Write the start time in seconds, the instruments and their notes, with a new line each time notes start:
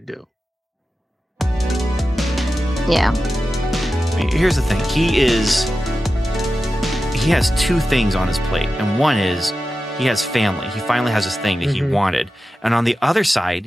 1.40 sub bass B1, synth keys D3 A3 B3 F#4, string section A3 B3, supersaw synth B3 B4 C#5 D5 A5, synth pluck F#4 F#5, kick, closed hi-hat
1.60 sub bass B1, supersaw synth B3 B4 C#5 D5 A5, closed hi-hat
1.69 synth keys D3 A3 B3 G#4, synth pluck F#4 F#5, closed hi-hat
1.75 closed hi-hat
1.80 sub bass B1, supersaw synth B3 B4 C#5 D5 B5, closed hi-hat
1.98 sub bass B1, synth keys D3 A3 B3 F#4, supersaw synth B3 B4, synth pluck E4 E5, kick, closed hi-hat
2.18 sub bass B1, supersaw synth B3 B4 C#5 D5 A5, synth pluck C#4 C#5, snare, closed hi-hat
2.27 synth keys D3 A3 B3 F#4
2.38 sub bass B1, supersaw synth B3 B4 C#5 D5 A5, snare, closed hi-hat
2.47 synth pluck D4 D5, closed hi-hat
2.52 synth keys D3, closed hi-hat
2.57 sub bass B1, synth keys A3 B3 A4, supersaw synth B3 B4 C#5 D5 C#6, closed hi-hat
2.75 sub bass E1, synth keys E3 A3 D4 F#4, string section E3 F#4 A4, synth pluck C#4 C#5, supersaw synth E4 B4 D5 F#5 A5, closed hi-hat
2.95 sub bass E1, synth keys E3 A3 D4 F#4, supersaw synth E4 B4 D5 F#5 A5, kick, closed hi-hat
3.05 synth pluck C#4 C#5
3.15 sub bass E1, supersaw synth E4 B4 D5 F#5 A5, closed hi-hat
3.24 synth keys E3 A3 D4 G#4, synth pluck F#4 F#5, closed hi-hat
3.30 closed hi-hat
3.34 sub bass E1, supersaw synth E4 B4 D5 F#5 B5, closed hi-hat
3.53 sub bass E1, synth keys E3 A3 D4 F#4, supersaw synth E4 B4 D5 F#5 B5, closed hi-hat
3.63 synth pluck F#4 F#5
3.73 sub bass E1, supersaw synth E4 B4 D5 F#5 A5, snare, closed hi-hat
3.82 synth keys E3 A3 D4 F#4, snare
3.92 sub bass E2, supersaw synth E4 B4 D5 F#5 A5, synth pluck G#4 G#5, closed hi-hat
4.02 closed hi-hat
4.07 synth keys E3, closed hi-hat
4.11 sub bass E2, synth keys A3 D4 A4, supersaw synth E4 B4 D5 F#5 C#6, closed hi-hat
4.21 synth pluck B4 B5, kick
4.30 sub bass D1, synth keys D3 A3 C#4 F#4, string section D3 C#5, supersaw synth D4 A4 C#5 E5 F#5, closed hi-hat
4.50 sub bass D1, synth keys D3 A3 C#4 F#4, harp C#4, supersaw synth D4 C#5, synth pluck A4 A5, kick, closed hi-hat
4.60 harp F#4
4.70 sub bass D1, supersaw synth D4 A4 C#5 E5 F#5, harp D4, closed hi-hat
4.79 synth keys D3 A3 C#4 A4, harp C#4, synth pluck A4 A5, closed hi-hat
4.84 closed hi-hat
4.89 sub bass D1, supersaw synth D4 A4 C#5 E5 A5, harp F#4, closed hi-hat
4.99 harp D4
5.08 sub bass D1, synth keys D3 A3 C#4 F#4, harp C#4, supersaw synth D4 A4 C#5 E5 A5, synth pluck G#4 G#5, kick, closed hi-hat
5.19 harp F#4
5.28 sub bass D1, supersaw synth D4 A4 C#5 E5 F#5, harp D4, synth pluck E4 E5, snare, closed hi-hat
5.37 synth keys D3 A3 C#4 F#4, harp C#4
5.47 sub bass D1, supersaw synth D4 A4 C#5 E5 F#5, harp F#4, snare, closed hi-hat
5.57 harp D4, synth pluck F#4 F#5, closed hi-hat
5.62 synth keys D3, closed hi-hat
5.66 sub bass D1, synth keys A3 C#4 B4, harp C#4, supersaw synth D4 A4 C#5 E5 B5, closed hi-hat
5.76 harp F#4
5.85 sub bass D1, synth keys D3 A3 C#4 F#4, harp D4, supersaw synth D4 A4 C#5 E5 F#5, synth pluck E4 E5, closed hi-hat
5.96 harp C#4
6.04 sub bass D1, synth keys D3 A3 C#4 F#4, harp F#4, supersaw synth C#5 E5 F#5, kick, closed hi-hat
6.15 harp D4, synth pluck E4 E5
6.25 sub bass D1, harp C#4, supersaw synth D4 A4 C#5 E5 F#5, closed hi-hat
6.33 synth keys D3 A3 C#4 A4, harp F#4, synth pluck A4 A5, closed hi-hat
6.39 closed hi-hat
6.44 sub bass D1, harp D4, supersaw synth D4 A4 C#5 E5 A5, closed hi-hat
6.54 harp C#4
6.62 sub bass D1, synth keys D3 A3 C#4 F#4, supersaw synth D4 A4 C#5 E5 A5, harp F#4, closed hi-hat
6.73 harp D4, synth pluck A4 A5
6.83 sub bass D1, harp C#4, supersaw synth D4 A4 C#5 E5 F#5, snare, closed hi-hat
6.91 synth keys D3 A3 C#4 F#4, harp F#4, snare
7.02 sub bass D1, supersaw synth D4 A4 C#5 E5 F#5, harp D4, synth pluck A4 A5, closed hi-hat
7.12 sub bass D1, harp C#4, supersaw synth D4 A4 C#5 E5 A5, closed hi-hat
7.17 synth keys D3, closed hi-hat
7.21 synth keys A3 C#4 F#4, harp F#4, closed hi-hat
7.30 sub bass D1, synth keys D3 A3 C#4 F#4, supersaw synth D4 A4 C#5 E5 B5, harp D4, synth pluck F#4 F#5, kick
7.38 sub bass D1, synth keys D3 A3, string section D3 F#4 C#5, supersaw synth D4 A4 C#5 E5 F#5, harp C#5, synth pluck F#5, kick
7.42 synth keys F#4 C#5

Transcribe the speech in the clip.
do. Yeah. I mean, here's the thing. He is he has two things on his plate. And one is he has family. He finally has this thing that he Mhm. wanted. And on the other side,